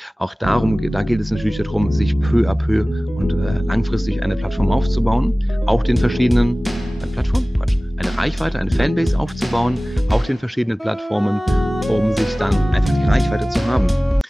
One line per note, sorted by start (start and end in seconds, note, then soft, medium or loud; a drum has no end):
0.42 1.78 E1 medium
0.42 1.78 D#3 medium
0.42 1.79 G#3 medium
0.42 1.13 C#4 medium
0.48 1.14 F#4 medium
1.35 1.48 E4 soft
1.35 1.47 C#5 soft
1.48 1.69 D#4 soft
1.48 1.69 B4 medium
1.70 2.03 B3 soft
1.70 2.03 G#4 medium
1.80 3.16 C#2 medium
1.80 3.16 D#3 medium
1.80 2.50 G#3 medium
1.80 2.51 C#4 medium
1.85 2.52 F4 medium
2.74 2.86 A3 soft
2.74 2.86 F4 medium
2.87 3.07 B3 medium
2.87 3.07 G#4 medium
3.08 3.41 D#4 medium
3.08 3.40 B4 medium
3.18 4.54 F#1 medium
3.18 4.55 F#3 medium
3.18 4.56 B3 medium
3.18 3.89 E4 medium
3.24 3.90 G#4 medium
3.91 4.11 C#4 soft
3.91 4.11 A4 soft
4.12 4.24 D#4 medium
4.12 4.24 B4 medium
4.25 4.45 E4 soft
4.25 4.45 C#5 medium
4.46 4.61 G#4 soft
4.46 4.78 E5 medium
4.57 5.92 F1 medium
4.57 5.93 G3 medium
4.57 5.26 C4 medium
4.57 5.27 F4 medium
4.62 4.68 G#4 medium
4.69 5.31 A4 medium
5.49 5.62 G4 soft
5.49 5.61 D#5 medium
5.62 5.83 D#4 medium
5.62 5.82 C5 medium
5.84 6.17 C4 soft
5.84 6.16 A4 medium
5.94 8.68 E1 medium
5.94 8.67 F#3 medium
5.94 8.68 B3 medium
5.94 8.69 E4 medium
5.94 kick medium
5.94 closed hi-hat medium
6.00 8.70 G#4 medium
6.31 kick medium
6.31 closed hi-hat medium
6.65 snare medium
6.65 closed hi-hat medium
7.00 open hi-hat soft
7.21 kick medium
7.34 kick medium
7.34 closed hi-hat medium
7.55 kick medium
7.68 kick medium
7.68 closed hi-hat medium
8.03 snare medium
8.03 closed hi-hat medium
8.38 closed hi-hat medium
8.70 10.06 E1 medium
8.70 10.06 F#3 medium
8.70 9.05 B3 medium
8.70 9.06 E4 medium
8.70 kick medium
8.70 closed hi-hat medium
8.75 8.82 G4 medium
8.81 9.11 G#4 medium
9.07 kick medium
9.07 closed hi-hat medium
9.28 closed hi-hat soft
9.41 snare medium
9.41 closed hi-hat medium
9.63 9.75 F#4 medium
9.76 9.97 B3 medium
9.76 9.97 G#4 medium
9.76 open hi-hat soft
9.97 10.30 D#4 soft
9.97 10.30 B4 medium
9.97 kick medium
9.97 closed hi-hat soft
10.10 kick medium
10.10 snare medium
10.80 11.16 E4 medium
11.14 11.85 F#4 loud
11.47 12.51 E1 medium
11.47 11.99 F#3 medium
11.47 11.99 B3 medium
11.47 12.00 E4 medium
11.47 12.00 G#4 medium
11.47 kick medium
11.47 closed hi-hat medium
11.82 12.20 C#5 medium
11.82 closed hi-hat medium
12.17 12.38 B4 medium
12.17 snare medium
12.17 closed hi-hat loud
12.39 12.54 G#4 medium
12.51 12.82 G#1 medium
12.51 12.84 D#3 medium
12.51 12.85 G#3 soft
12.51 12.86 C#4 medium
12.51 12.61 E4 soft
12.51 12.81 F#4 medium
12.51 kick medium
12.51 closed hi-hat medium
12.60 12.87 F4 medium
12.73 kick medium
12.81 12.89 F#4 medium
12.85 13.17 C#2 medium
12.85 13.29 D#3 medium
12.85 13.29 G#3 soft
12.85 13.30 C#4 medium
12.85 13.58 F4 medium
12.85 13.30 F4 medium
12.85 closed hi-hat medium
13.07 kick loud
13.20 13.51 B1 medium
13.20 closed hi-hat medium
13.42 closed hi-hat soft
13.55 13.86 B1 medium
13.55 14.21 C#4 medium
13.55 snare medium
13.55 closed hi-hat medium
13.77 kick medium
13.89 14.20 F1 medium
13.89 closed hi-hat medium
14.11 kick medium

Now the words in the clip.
Auch darum, da gilt es natürlich darum, sich peu à peu und äh, langfristig eine Plattform aufzubauen, auch den verschiedenen eine Plattform, Quatsch, eine Reichweite, eine Fanbase aufzubauen, auch den verschiedenen Plattformen, um sich dann einfach die Reichweite zu haben.